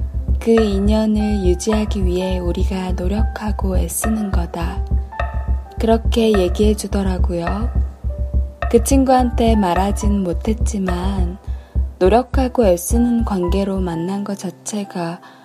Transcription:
0.00 bombo low medium
0.14 bombo low medium
0.28 bombo low medium
0.57 bombo rim medium
0.57 bombo low medium
0.72 bombo low medium
0.85 bombo low medium
1.15 bombo low medium
1.30 bombo low medium
1.45 bombo low medium
1.72 bombo rim soft
1.72 bombo low soft
1.87 bombo low medium
2.02 bombo low medium
2.30 bombo low soft
2.45 bombo low medium
2.60 bombo low medium
2.89 bombo low medium
3.04 bombo low medium
3.19 bombo low medium
3.48 bombo low medium
3.61 bombo low medium
3.74 bombo low medium
4.04 bombo rim medium
4.04 bombo low medium
4.33 bombo low medium
4.61 bombo low medium
4.77 bombo low medium
4.91 bombo low medium
5.20 bombo rim medium
5.20 bombo low medium
5.34 bombo low medium
5.48 bombo low medium
5.77 bombo low soft
5.91 bombo low medium
6.05 bombo low medium
6.34 bombo rim medium
6.34 bombo low medium
6.48 bombo low medium
6.63 bombo low medium
6.91 bombo low medium
7.06 bombo low medium
7.19 bombo low medium
7.47 bombo rim medium
7.47 bombo low medium
7.62 bombo low medium
7.75 bombo low medium
8.04 bombo low medium
8.19 bombo low medium
8.34 bombo low medium
8.62 bombo rim medium
8.62 bombo low medium
8.77 bombo low medium
8.91 bombo low medium
9.19 bombo low medium
9.33 bombo low medium
9.47 bombo low medium
9.76 bombo rim medium
9.76 bombo low medium
9.90 bombo low medium
10.04 bombo low medium
10.32 bombo low soft
10.47 bombo low medium
10.61 bombo low medium
10.88 bombo rim medium
10.88 bombo low medium
11.03 bombo low medium
11.18 bombo low medium
11.47 bombo low soft
11.75 bombo low medium
12.05 bombo low medium
12.33 bombo low medium
12.63 bombo low soft
12.90 bombo low medium
13.20 bombo low medium
13.48 bombo low medium
13.77 bombo low soft

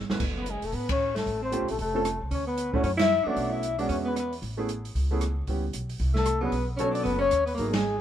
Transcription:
0.09 0.19 G1 medium
0.09 0.19 F#2 medium
0.09 0.19 A3 medium
0.09 0.20 B3 medium
0.09 0.20 E4 soft
0.09 0.20 B4 medium
0.09 snare medium
0.20 0.60 F#1 medium
0.20 kick medium
0.20 crash medium
0.37 0.50 B3 medium
0.37 0.52 B4 medium
0.46 0.65 G#3 medium
0.46 closed hi-hat soft
0.50 0.68 G#4 medium
0.62 0.72 E1 medium
0.62 0.75 A3 medium
0.62 open hi-hat soft
0.66 0.77 A4 medium
0.72 1.23 A1 medium
0.72 0.89 B3 medium
0.72 0.90 B4 medium
0.72 kick soft
0.72 open hi-hat soft
0.89 1.14 C#4 medium
0.89 1.15 C#5 loud
0.89 kick medium
0.89 ride medium
1.15 1.40 A3 medium
1.15 1.41 A4 medium
1.15 snare soft
1.15 open hi-hat soft
1.26 1.59 A1 medium
1.26 kick soft
1.26 open hi-hat soft
1.42 1.67 C4 medium
1.42 1.68 C5 medium
1.52 1.67 A3 medium
1.52 1.67 C4 medium
1.52 1.67 C#4 medium
1.52 1.67 F4 medium
1.52 1.67 G4 medium
1.52 closed hi-hat soft
1.62 1.70 C2 medium
1.68 1.78 A#1 medium
1.68 1.78 A3 medium
1.68 1.79 A4 medium
1.68 open hi-hat soft
1.78 2.18 F1 medium
1.78 2.20 A3 medium
1.78 2.19 A4 medium
1.78 kick soft
1.78 open hi-hat soft
1.94 2.04 A3 medium
1.94 2.04 C4 medium
1.94 2.04 C#4 medium
1.94 2.04 F4 medium
1.94 2.05 A4 medium
2.05 cross-stick medium
2.05 closed hi-hat medium
2.21 2.30 C2 medium
2.31 2.81 D2 medium
2.31 2.46 C#4 medium
2.31 2.47 C#5 medium
2.31 kick soft
2.31 open hi-hat soft
2.47 2.74 B3 medium
2.47 2.77 B4 loud
2.57 closed hi-hat medium
2.72 2.83 A3 medium
2.72 2.83 C#4 medium
2.72 2.84 D4 medium
2.72 2.84 E4 medium
2.72 2.84 F#4 medium
2.72 2.84 C#5 medium
2.72 kick medium
2.83 3.23 F#2 medium
2.83 2.91 C#4 medium
2.83 2.92 C#5 medium
2.83 kick soft
2.83 open hi-hat soft
2.97 3.25 E4 medium
2.97 3.29 E5 loud
2.97 snare medium
2.97 ride medium
3.24 3.61 A3 medium
3.24 3.61 B3 medium
3.24 3.62 C#4 medium
3.24 3.52 D4 medium
3.24 3.62 D4 medium
3.24 3.55 D5 loud
3.24 muted upright bass stroke soft
3.28 3.62 F#4 medium
3.36 3.86 B1 medium
3.36 kick soft
3.36 open hi-hat soft
3.50 3.78 E4 medium
3.50 3.79 E5 loud
3.63 closed hi-hat medium
3.78 4.13 G#3 medium
3.78 4.14 B3 medium
3.78 4.14 C#4 medium
3.78 3.88 D4 medium
3.78 4.14 D4 medium
3.78 4.14 F#4 medium
3.78 3.90 D5 medium
3.78 open hi-hat soft
3.89 4.39 E2 medium
3.89 3.96 C#4 medium
3.89 3.98 C#5 medium
3.89 kick soft
3.89 open hi-hat soft
4.05 4.15 B3 medium
4.05 4.16 B4 medium
4.16 4.35 B3 medium
4.16 4.36 B4 medium
4.16 cross-stick medium
4.16 closed hi-hat medium
4.33 open hi-hat soft
4.42 4.92 A1 medium
4.42 kick soft
4.42 open hi-hat soft
4.57 4.67 A3 medium
4.57 4.67 B3 medium
4.57 4.67 C#4 medium
4.57 4.68 E4 medium
4.57 4.68 G#4 medium
4.69 closed hi-hat medium
4.85 open hi-hat soft
4.95 5.45 C#2 medium
4.95 kick soft
4.95 open hi-hat soft
5.11 5.20 A3 medium
5.11 5.21 B3 medium
5.11 5.21 C#4 medium
5.11 5.21 E4 medium
5.11 5.21 G#4 medium
5.21 cross-stick medium
5.21 closed hi-hat soft
5.47 5.72 C#2 medium
5.47 5.62 G3 medium
5.47 5.62 B3 soft
5.47 5.63 C#4 soft
5.47 5.63 E4 soft
5.47 5.63 G4 medium
5.47 kick soft
5.47 open hi-hat soft
5.73 5.99 B1 medium
5.73 closed hi-hat medium
5.89 open hi-hat soft
5.99 6.50 C2 medium
5.99 kick soft
5.99 open hi-hat soft
6.14 6.39 A3 medium
6.14 snare soft
6.18 6.42 A4 loud
6.26 cross-stick medium
6.26 closed hi-hat medium
6.41 6.51 F#3 medium
6.41 6.66 B3 medium
6.41 6.51 B3 medium
6.41 6.52 C#4 medium
6.41 6.52 D4 medium
6.41 6.52 G#4 medium
6.41 6.68 B4 medium
6.52 7.03 B1 medium
6.52 kick soft
6.52 open hi-hat soft
6.76 7.18 F#3 medium
6.76 7.18 B3 medium
6.76 6.91 C#4 medium
6.76 7.18 C#4 medium
6.76 7.19 D4 medium
6.76 7.19 A4 medium
6.76 6.94 C#5 medium
6.76 closed hi-hat soft
6.91 7.02 D4 medium
6.91 7.04 D5 loud
6.91 open hi-hat soft
7.03 7.30 F#1 medium
7.03 7.18 B3 medium
7.03 7.20 B4 loud
7.03 kick soft
7.03 open hi-hat soft
7.18 7.44 C#4 loud
7.18 7.45 C#5 loud
7.31 7.56 D#2 medium
7.31 cross-stick medium
7.31 closed hi-hat medium
7.46 7.54 B3 medium
7.46 7.56 B4 medium
7.46 open hi-hat soft
7.54 8.00 G#1 medium
7.54 7.70 A#3 medium
7.54 7.75 A#4 medium
7.54 kick soft
7.54 open hi-hat soft
7.59 7.73 F#3 medium
7.59 7.73 A#3 medium
7.59 7.73 B3 medium
7.59 7.73 D#4 medium
7.59 7.74 G#4 medium
7.69 7.99 G#3 medium
7.73 8.00 G#4 medium
7.73 snare medium
7.73 ride medium
7.97 8.00 F#3 medium

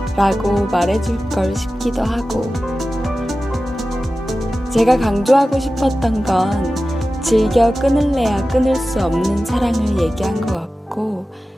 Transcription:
0.00 0.56 G1 medium
0.00 1.52 G3 medium
0.00 0.16 B3 medium
0.00 1.52 D4 medium
0.00 1.52 B4 loud
0.07 kick loud
0.07 shaker soft
0.20 shaker soft
0.31 0.48 A3 medium
0.31 mid tom medium
0.31 shaker medium
0.44 mid tom medium
0.44 shaker soft
0.57 0.72 A1 medium
0.57 0.74 B3 loud
0.57 kick medium
0.57 shaker soft
0.69 shaker soft
0.81 1.48 D2 loud
0.81 0.98 D4 medium
0.81 shaker medium
0.94 shaker soft
1.06 1.23 B3 medium
1.06 kick loud
1.06 shaker soft
1.19 mid tom medium
1.19 shaker soft
1.31 1.48 D4 medium
1.31 shaker medium
1.43 shaker soft
1.55 2.35 E1 loud
1.55 9.45 E3 medium
1.55 5.48 B3 medium
1.55 1.72 B3 medium
1.55 5.48 G4 loud
1.55 kick loud
1.55 shaker soft
1.68 shaker soft
1.80 2.14 B3 medium
1.80 shaker medium
1.93 shaker soft
2.05 kick loud
2.05 shaker soft
2.18 shaker soft
2.30 2.47 A3 medium
2.30 mid tom medium
2.30 shaker medium
2.43 mid tom medium
2.43 shaker soft
2.54 3.22 F#1 loud
2.54 2.72 B3 loud
2.54 kick loud
2.54 shaker soft
2.67 shaker soft
2.80 2.97 E4 medium
2.80 shaker medium
2.92 shaker soft
3.04 3.21 B3 medium
3.04 kick loud
3.04 shaker soft
3.17 shaker soft
3.29 3.72 B1 loud
3.29 3.46 D4 medium
3.29 shaker medium
3.42 shaker soft
3.54 3.71 B3 medium
3.54 kick loud
3.54 shaker soft
3.66 shaker soft
3.79 4.83 E1 medium
3.79 4.13 B3 medium
3.79 shaker medium
3.91 shaker soft
4.04 kick loud
4.04 shaker soft
4.16 shaker soft
4.28 4.45 A3 medium
4.28 mid tom medium
4.28 shaker medium
4.41 mid tom medium
4.41 shaker soft
4.53 4.70 B3 loud
4.53 kick loud
4.53 shaker soft
4.66 shaker soft
4.78 4.95 E4 medium
4.78 shaker medium
4.90 5.20 D1 medium
4.90 shaker soft
5.03 5.20 B3 medium
5.03 kick loud
5.03 shaker soft
5.15 shaker soft
5.27 5.44 D4 medium
5.27 shaker medium
5.40 shaker soft
5.52 6.32 C2 medium
5.52 5.69 C4 loud
5.52 9.45 C4 medium
5.52 7.49 D4 loud
5.52 kick loud
5.52 shaker soft
5.65 shaker soft
5.77 6.11 C4 medium
5.77 shaker medium
5.90 shaker soft
6.02 kick loud
6.02 shaker soft
6.14 shaker soft
6.27 6.44 B3 medium
6.27 mid tom medium
6.27 shaker medium
6.39 mid tom medium
6.39 shaker soft
6.52 7.19 D2 medium
6.52 6.69 C4 loud
6.52 kick loud
6.52 shaker soft
6.64 shaker soft
6.76 6.93 E4 medium
6.76 shaker medium
6.89 shaker soft
7.01 7.18 C4 medium
7.01 kick loud
7.01 shaker soft
7.13 shaker soft
7.26 7.68 G1 loud
7.26 7.43 E4 medium
7.26 shaker medium
7.38 shaker soft
7.51 7.68 C4 loud
7.51 9.47 E4 loud
7.51 kick loud
7.51 shaker soft
7.63 shaker soft
7.75 8.74 C2 medium
7.75 8.09 C4 medium
7.75 shaker medium
7.88 shaker soft
8.00 kick loud
8.00 shaker soft
8.13 shaker soft
8.25 8.42 B3 medium
8.25 mid tom medium
8.25 shaker medium
8.38 mid tom medium
8.38 shaker soft
8.50 8.67 C4 loud
8.50 kick loud
8.50 shaker soft
8.62 shaker soft
8.75 9.17 G1 medium
8.75 8.92 E4 medium
8.75 shaker medium
8.87 shaker soft
8.99 9.16 C4 medium
8.99 kick loud
8.99 shaker soft
9.12 shaker soft
9.24 9.40 D2 medium
9.24 9.41 E4 medium
9.24 shaker medium
9.37 shaker soft
9.49 10.29 D2 loud
9.49 10.55 D3 medium
9.49 10.55 A3 medium
9.49 9.66 B3 loud
9.49 10.55 F#4 loud
9.49 kick loud
9.49 shaker soft
9.61 shaker soft
9.73 10.07 B3 medium
9.73 shaker medium
9.86 shaker soft
9.98 kick loud
9.98 shaker soft
10.11 shaker soft
10.23 10.40 A3 medium
10.23 mid tom medium
10.23 shaker medium
10.36 mid tom medium
10.36 shaker soft
10.48 10.55 E2 medium
10.48 10.55 B3 loud
10.48 kick loud
10.48 shaker soft

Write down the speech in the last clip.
라고 말해줄 걸 싶기도 하고, 제가 강조하고 싶었던 건 즐겨 끊을래야 끊을 수 없는 사랑을 얘기한 것 같고,